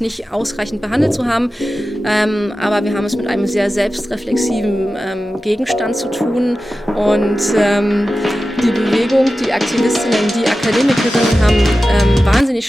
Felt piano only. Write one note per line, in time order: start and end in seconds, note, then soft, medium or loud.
0.39 1.57 C#4 medium
0.39 1.58 F4 medium
0.39 1.58 G#4 medium
0.39 1.58 A#4 medium
0.39 1.59 C5 medium
1.59 1.67 C#4 medium
1.59 1.67 F4 medium
1.59 1.67 G#4 medium
1.59 1.68 A#4 medium
1.59 1.68 C5 medium
1.75 2.59 G#3 medium
1.75 2.61 F4 medium
1.75 2.61 G4 medium
2.61 2.95 G#3 medium
2.61 2.95 C4 medium
2.61 2.95 D#4 medium
2.61 2.95 F4 medium
2.61 2.96 G#4 medium
3.12 4.30 B3 medium
3.12 4.30 D#4 medium
3.12 4.31 F#4 medium
3.12 4.31 G#4 medium
3.12 4.31 A#4 medium
4.32 4.40 B3 medium
4.32 4.40 D#4 medium
4.32 4.40 F#4 medium
4.32 4.40 G#4 medium
4.32 4.40 A#4 medium
4.48 5.32 F#4 medium
4.48 5.33 A#4 medium
4.48 5.33 C#5 medium
4.48 5.33 D#5 medium
4.48 5.34 F5 medium
5.68 5.84 F#4 medium
5.68 5.84 A#4 medium
5.68 5.84 C#5 medium
5.68 5.84 D#5 medium
5.68 5.84 F5 medium
5.84 7.02 C#4 medium
5.84 7.03 F4 medium
5.84 7.03 G#4 medium
5.84 7.04 A#4 medium
5.84 7.04 C5 medium
7.05 7.12 C#4 medium
7.05 7.13 F4 medium
7.05 7.13 G#4 medium
7.05 7.13 A#4 medium
7.05 7.13 C5 medium
7.21 8.05 G#3 medium
7.21 8.05 C4 medium
7.21 8.06 D#4 medium
7.21 8.06 F4 medium
7.21 8.06 G4 medium
8.07 8.40 G#3 medium
8.07 8.40 C4 medium
8.07 8.41 D#4 medium
8.07 8.41 F4 medium
8.07 8.41 G#4 medium
8.57 9.75 B3 medium
8.57 9.76 D#4 medium
8.57 9.76 F#4 medium
8.57 9.76 G#4 medium
8.57 9.77 A#4 medium
9.77 9.85 B3 medium
9.77 9.85 D#4 medium
9.77 9.85 F#4 medium
9.77 9.86 G#4 medium
9.77 9.86 A#4 medium
9.94 10.78 F#4 medium
9.94 10.78 A#4 medium
9.94 10.78 C#5 medium
9.94 10.79 D#5 medium
9.94 10.79 F5 medium
11.14 11.29 F#4 medium
11.14 11.29 A#4 medium
11.14 11.29 C#5 medium
11.14 11.30 D#5 medium
11.14 11.30 F5 medium
11.30 12.40 C#4 medium
11.30 12.40 G#4 medium
11.30 12.40 A#4 medium
11.30 12.40 C5 medium